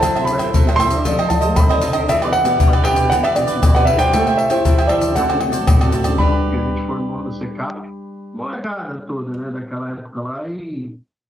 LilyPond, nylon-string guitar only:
\new Staff \with { instrumentName = "Nylon-string guitar" } { \time 4/4 \key g \major \tempo 4 = 117 << { <e' a' c''>8. <e' a' c''>8. <e' a' c''>16 r16 <ees' a' d''>16 r16 <ees' a' d''>8. <ees' a' d''>8. | <d' g' b'>8. <d' g' b'>8. <d' g' b'>8. r16 <d' g' b'>8 r16 <d' g' b'>8 <e' g' c''>16~ | <e' g' c''>8. <e' g' c''>8. <e' g' c''>8 <a c' fis'>8 <a c' fis'>8 r16 <a c' fis'>8. | <g d' b'>1~ |
<g d' b'>1 | } \\ { fis4 fis4 f4 c4 | e4 b,4 e4 b,4 | a4 e4 d4 a,4 | r1 |
r1 | } >> }